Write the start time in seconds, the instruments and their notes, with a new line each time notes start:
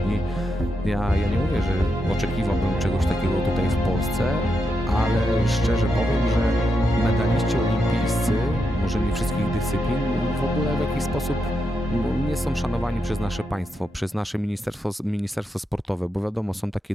Already playing: double bass section F1, sub bass F1, trombone section F2 F3, cello section F2, ambient pad F3 G#3 F4 C5, french horn section G#3 C4, felt piano A#3 A#4 C5, viola section F4, violin section G#4 C5
0.12 analog synth bass F2
0.36 analog synth bass F3
0.60 analog synth bass F2, taiko
0.85 analog synth bass F2
1.07 sub bass F1, double bass section F1, cello section F2, trombone section F2 F3, analog synth bass F2, ambient pad F3 G#3 F4 C5, french horn section G#3 C4, viola section C4, violin section G#4 F5, taiko, sub drop
1.32 analog synth bass F2, viola section F4, violin section F4 C5, felt piano A#4, taiko low
1.56 analog synth bass F2, viola section C4, violin section G#4 F5, taiko low
1.79 analog synth bass F2, violin section F4 C5, viola section F4, felt piano G#4, taiko
2.03 analog synth bass F2, viola section C4, violin section G#4 F5, taiko low
2.28 analog synth bass F2, violin section F4 C5, viola section F4
2.51 analog synth bass F2, viola section C4, violin section G#4 F5, felt piano A#4, taiko
2.75 analog synth bass F2, viola section F4, violin section F4 C5
2.99 analog synth bass F2, viola section C4, violin section G#4 F5, taiko
3.23 analog synth bass F2, violin section F4 C5, viola section F4, taiko low
3.48 analog synth bass F2, viola section C4, violin section G#4 F5, taiko low
3.71 analog synth bass F2, viola section F4, violin section F4 C5, taiko
3.95 analog synth bass F2, viola section C4, violin section G#4 F5, taiko low
4.19 analog synth bass F2, viola section F4, violin section F4 C5
4.43 analog synth bass F2, viola section C4, violin section G#4 F5, taiko
4.68 analog synth bass F2, viola section F4, violin section F4 C5
4.91 double bass section A#1, sub bass A#1, trombone section F2 F3, cello section A#2, analog synth bass A#2, ambient pad F3 A#3 C#4 F4, french horn section A#3 C#4, viola section C#4, violin section A#4 F5, taiko
5.15 analog synth bass A#2, viola section F4, felt piano C5, violin section C#5, taiko low
5.39 analog synth bass A#2, viola section C#4, violin section A#4 F5, taiko low
5.63 analog synth bass A#2, viola section F4, violin section C#5, taiko
5.87 analog synth bass A#2, viola section C#4, felt piano D#4 D#5, violin section A#4 F5, taiko low
6.11 analog synth bass A#2, viola section F4, violin section C#5
6.35 analog synth bass A#2, viola section C#4, violin section A#4 F5, taiko
6.59 analog synth bass A#2, viola section F4, violin section C#5
6.83 analog synth bass A#2, viola section C#4, violin section A#4 F5, taiko
7.07 analog synth bass A#2, viola section F4, violin section C#5, taiko low
7.31 analog synth bass A#2, viola section C#4, violin section A#4 F5, taiko low
7.55 analog synth bass A#2, viola section F4, violin section C#5, taiko
7.79 analog synth bass A#2, viola section C#4, felt piano F4 F5, violin section A#4 F5, taiko low
8.03 analog synth bass A#2, viola section F4, violin section C#5, taiko low-mid
8.27 analog synth bass A#2, viola section C#4, violin section A#4 F5, taiko high
8.51 sub bass F1, double bass section F1, trombone section F2 F3, cello section F2, ambient pad F3 G#3 F4 C5, french horn section G#3 C4, viola section F4, violin section G#4 C5, taiko, sub drop